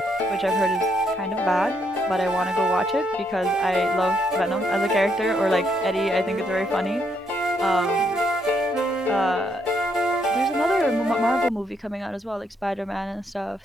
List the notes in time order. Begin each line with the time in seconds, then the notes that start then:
Already playing: F5
0.05 D5 F5
0.20 E4 A4 C#5 E5 G5 A5
0.46 E5 A5
0.50 E4 A4 A5
0.64 E4 A4 A5
0.75 G5
0.80 E4 A4 C#5 E5 A5
1.06 E4 A4 E5 A5
1.23 E4 A4 A5
1.30 E5
1.37 D4 E4 G4 C5 D5 E5 G5
1.68 E4 C5 E5 G5
1.82 E4 C5 G5
1.94 E4 G4 C5 E5 G5
2.10 G4 G5
2.25 E4 A4 C5 E5 G5 A5
2.39 E4 C5 G5
2.56 A4 C5 F5
2.85 A4 C5 F5
3.00 C5 F5
3.13 A4 C5 F5
3.43 G4 A4 C5 F5 G5
3.59 C5 F5
3.72 F4 A4 D5 F5
4.00 A4 D5 F5 A5
4.18 D5 F5
4.31 D4 A4 D5 F5
4.36 D4 F4 F5
4.44 C4 C5
4.60 F4 A4 D5 F5
4.75 D5 F5
4.89 E4 A4 C#5 E5 A5
5.06 G4 G5
5.22 E4 A4 E5 A5
5.36 E4 A4 A5
5.50 C#4 E4 A4 C#5 E5 A5
5.64 E5
5.68 E4
5.81 E4 A4 E5 A5
5.94 E4 A4 E5 A5
6.08 F4 A4 F5
6.12 D5 F5
6.24 A3 A4
6.39 C4 A4 C5 D5 F5
6.56 D5 F5
6.68 D4 A4 D5 F5
6.76 F4 F5
6.82 D4 D5
6.99 A4 D5 F5
7.14 D5 F5
7.28 F4 A4 C5 F5
7.57 F4 A4 C5 F5
7.73 C5 F5
7.84 G4 A4 G5
7.88 C5 F5
8.11 F4
8.15 A4 F5
8.20 C5 F5
8.33 C5 F5
8.42 D4 D5
8.46 A4 C5 F5
8.73 C4 A4 C5
8.78 F5
8.91 C5 F5
9.06 A4 C5 F5
9.35 A4 C5 F5
9.50 C5 F5
9.66 F4 A4 D5 F5
9.94 F4 A4 D5 F5
10.11 D5 F5
10.22 G4 A4 D5 F5 G5
10.51 F4 A4 D5 F5
10.68 D5 F5
10.80 D4 A4 D5 F5
11.10 F4 A4 F5
11.14 D5
11.27 D5 F5
11.41 A4 D5 F5